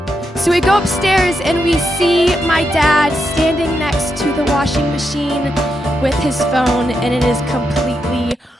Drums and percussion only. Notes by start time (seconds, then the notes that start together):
0.08 kick, snare
0.22 snare
0.35 snare
0.49 snare
0.63 kick, crash
0.91 closed hi-hat, floor tom
1.18 kick, snare, clap, closed hi-hat
1.32 closed hi-hat
1.45 closed hi-hat, floor tom
1.73 kick, closed hi-hat
2.00 closed hi-hat
2.27 kick, snare, clap, closed hi-hat
2.42 closed hi-hat, floor tom
2.55 closed hi-hat, floor tom
2.82 kick, closed hi-hat
3.10 closed hi-hat, floor tom
3.37 kick, snare, clap, closed hi-hat
3.65 closed hi-hat, floor tom
3.92 kick, closed hi-hat
4.20 closed hi-hat
4.47 kick, snare, clap, closed hi-hat
4.62 closed hi-hat, floor tom
4.75 kick, floor tom, crash
5.02 closed hi-hat
5.30 closed hi-hat
5.57 kick, snare, clap, closed hi-hat
5.71 closed hi-hat
5.84 closed hi-hat, floor tom
6.12 kick, closed hi-hat
6.39 closed hi-hat
6.66 kick, snare, clap, closed hi-hat
6.81 closed hi-hat, floor tom
6.94 closed hi-hat, floor tom
7.21 kick, closed hi-hat
7.49 closed hi-hat
7.76 kick, snare, clap, closed hi-hat
7.90 closed hi-hat
8.03 closed hi-hat, floor tom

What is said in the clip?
So we go upstairs and we see my dad standing next to the washing machine with his phone, and it is completely